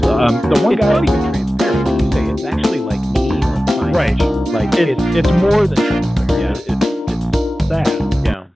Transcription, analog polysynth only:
\new Staff \with { instrumentName = "Analog polysynth" } { \time 4/4 \key d \phrygian \tempo 4 = 115 r8 <bes des' f'>16 <bes des' ges'>16 <bes des' ges'>16 r16 <bes des' f'>8 <bes des' ges'>8 r8 <bes des' f'>8 r8 | r1 | r8 <bes d' f'>16 <g ees' g'>16 <g ees' g'>16 r16 <bes d' f'>8 <g ees' g'>8 r8 <bes d' f'>8 r8 | r1 | }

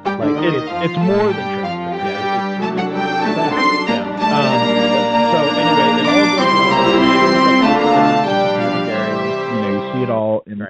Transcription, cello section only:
\new Staff \with { instrumentName = "Cello section" } { \time 2/4 \key g \minor \tempo 4 = 95 g16 d16 ees8 f8 a8 | g8 f8 g4 | a16 fis16 g8 a8 c'8 | bes8 a8 bes4 |
\key c \mixolydian bes4. d'8 | c'8 bes8 c'4 | a16 bes16 a8 g8 f8 | e4. r8 | }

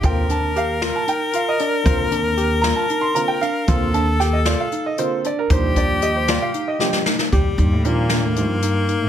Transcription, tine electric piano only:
\new Staff \with { instrumentName = "Tine electric piano" } { \time 7/8 \key ees \lydian \tempo 4 = 115 f'8 d'8 g'8 f'8 ees'8 f'8 d'8 | f'8 d'8 g'8 f'8 ees'8 f'8 d'8 | f'8 d'8 g'8 f'8 ees'8 f'8 d'8 | ees'8 d'8 g'8 f'8 ees'8 g'8 ees'8 |
g'8 ees'8 ees'8 d'8 ees'8 ees'8 ees'8 | }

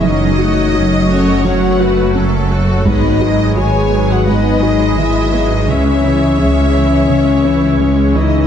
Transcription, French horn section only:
\new Staff \with { instrumentName = "French horn section" } { \time 4/4 \key cis \minor \tempo 4 = 85 dis'4. cis'8 fis'4 r4 | dis'4 gis'8. fis'16 dis'4 e'8. dis'16 | cis'2.~ cis'8 dis'8 | }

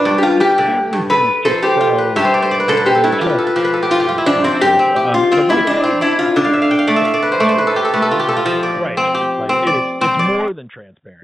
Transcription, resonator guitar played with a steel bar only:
\new Staff \with { instrumentName = "Resonator guitar played with a steel bar" } { \time 12/8 \key f \lydian \tempo 4. = 114 d'16. g'32 f'8 g'4. r8 b'4 a'8 g'4. | g'4 r8 a'8 g'8 e'8 f'2~ f'8 r8 | d'8 c'8 g'4. f'8 f'8 e'8 d'4 e'8 f'8 | d'2. r2. |
r1. | }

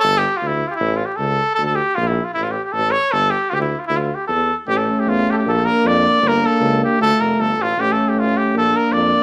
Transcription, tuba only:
\new Staff \with { instrumentName = "Tuba" } { \clef bass \time 2/4 \key a \phrygian \tempo 4 = 156 g,,4 d,4 | a,,4 cis,4 | d,4 bes,,4 | a,,4 a,,4 |
g,,4 d,4 | d,4 e,4 | a,,4 e,4 | bes,,4 f,4 |
g,,4 cis,4 | d,8 f,,8 g,,8 a,,8 | a,,4 a,,4 | bes,,4 f,4 | }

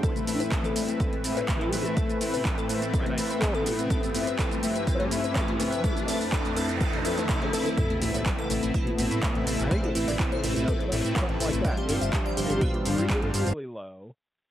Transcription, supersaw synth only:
\new Staff \with { instrumentName = "Supersaw synth" } { \time 4/4 \key a \minor \tempo 4 = 124 <a c' e' b' e''>16 r16 <a c' e' b' e''>8 <a c' e' b' e''>16 r16 <a c' e' b' e''>16 <a c' e' b' e''>16 <a c' e' b' e''>16 r16 <a c' e' b' e''>8 c'16 r16 <a c' e' b' e''>16 <a c' e' b' e''>16 | <a c' e' e''>16 r16 <a c' e' b' e''>8 <c' e' b'>16 r16 <a c' e' b' e''>16 <a c' e' b' e''>16 <a c' e'>16 r16 <a c' e' b' e''>8 <a c' e' e''>16 r16 <a c' e' b' e''>16 <a c' e' b' e''>16 | <a c' e' b' e''>16 r16 <a c' e' b' e''>8 <a c' e' b'>16 r16 <a c' e' b' e''>8 <a c' e' b'>16 r16 <a c' e' b' e''>8 <a c' e' b' e''>16 r16 <a c' e' b' e''>8 | <c' e' b' e''>16 r16 <a c' e' b' e''>16 r16 <a c' e' b' e''>16 r16 <a c' e' b' e''>16 r16 <a c' e' b' e''>16 r16 <a c' e' b' e''>16 r16 <a e' e''>16 r16 <a c' e' b' e''>16 r16 |
<a c' e' b' e''>16 r16 <a c' e' b' e''>8 <a c' e' e''>16 r16 <a c' e' b' e''>16 <a c' e' b' e''>16 r8 <a c' e' b' e''>16 <a c' e' b' e''>16 <a c' e' a''>16 <a c' e' b' e''>16 <a c' e' b' e''>16 r16 | <a c' e' b' e''>16 r16 <a c' e' b' e''>8 <a c' e' b' e''>16 r16 <a c' e' b' e''>16 <a c' e' b' e''>16 e''16 r16 <a c' e' b' e''>16 <a c' e' b' e''>16 <a c' e'>16 <a c' e' b' e''>16 <a c' e' b' e''>16 r16 | <g d' f' c'' f''>16 r16 <g d' f' c'' f''>8 <g d' f'>16 r16 <g d' f' c'' f''>16 <g d' f' c'' f''>16 <g d' f' c'' f''>16 r16 <g d' f' c'' f''>16 <g d' f' c'' f''>16 <g d'>16 <g d' f' c'' f''>16 <g d' f' c'' f''>16 r16 | }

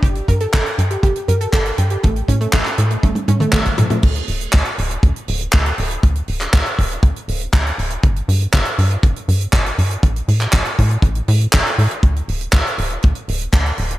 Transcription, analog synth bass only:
\new Staff \with { instrumentName = "Analog synth bass" } { \clef bass \time 4/4 \key a \phrygian \tempo 4 = 120 g,,8 g,8 g,,8 g,8 g,,8 g,8 g,,8 g,8 | a,,8 a,8 a,,8 a,8 a,,8 a,8 a,,8 a,8 | d,8 d,,8 d,8 d,,8 d,8 d,,8 d,8 d,,8 | d,8 d,,8 d,8 d,,8 d,8 d,,8 d,8 d,,8 |
g,,8 g,8 g,,8 g,8 g,,8 g,8 g,,8 g,8 | a,,8 a,8 a,,8 a,8 a,,8 a,8 a,,8 a,8 | d,8 d,,8 d,8 d,,8 d,8 d,,8 d,8 d,,8 | }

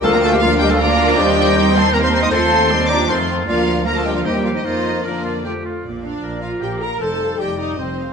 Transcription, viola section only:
\new Staff \with { instrumentName = "Viola section" } { \time 3/4 \key bes \major \tempo 4 = 156 << { bes4 d'2~ | d'4 c'8 bes8 bes4 | a4 c'4 c'4 | bes4 bes4 bes4 |
bes4 bes4 a8 r8 | r8 d'4 f'8 g'8 bes'8 | a'4 g'8 ees'8 c'4 | } \\ { f4 bes4 g8 f8 | ees2 g4 | f8 a8 g8 f8 ees4 | f4 f4 g4 |
f4 f4 f8 r8 | r2. | r2. | } >> }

